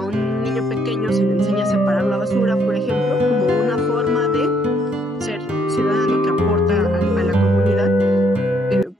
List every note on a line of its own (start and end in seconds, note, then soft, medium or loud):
0.12 2.85 C3 soft
0.12 1.04 G4 soft
0.45 0.95 C4 soft
0.76 1.26 D#4 soft
1.08 1.57 G3 soft
1.08 1.55 C5 medium
1.39 1.69 G#3 soft
1.53 1.77 D#5 soft
1.70 2.18 G3 soft
1.76 2.00 D5 soft
1.98 2.47 C4 soft
1.98 2.86 C5 medium
2.30 2.77 G3 soft
2.60 2.89 D#4 soft
2.86 5.45 D3 soft
2.86 3.75 B4 medium
3.20 3.65 B3 soft
3.48 3.94 F4 soft
3.74 4.23 D4 soft
3.74 5.04 A4 medium
4.06 4.34 E4 soft
4.34 4.80 D4 soft
4.64 5.09 B3 soft
4.92 5.38 D4 soft
5.21 5.49 F4 soft
5.49 6.36 D#3 medium
5.49 6.40 G4 medium
5.77 6.07 C4 soft
6.08 6.36 C4 soft
6.08 6.36 D#4 soft
6.38 7.30 F2 medium
6.38 6.86 G#4 medium
6.69 7.00 G#3 soft
6.84 7.12 C5 medium
7.01 7.30 G#3 soft
7.01 7.30 C#4 soft
7.11 7.35 A#4 soft
7.33 8.32 G2 soft
7.33 8.35 B4 medium
7.66 7.99 G3 soft
8.00 8.31 G3 soft
8.00 8.32 F4 soft
8.35 8.83 C3 soft
8.35 8.83 B4 medium
8.72 8.83 G3 soft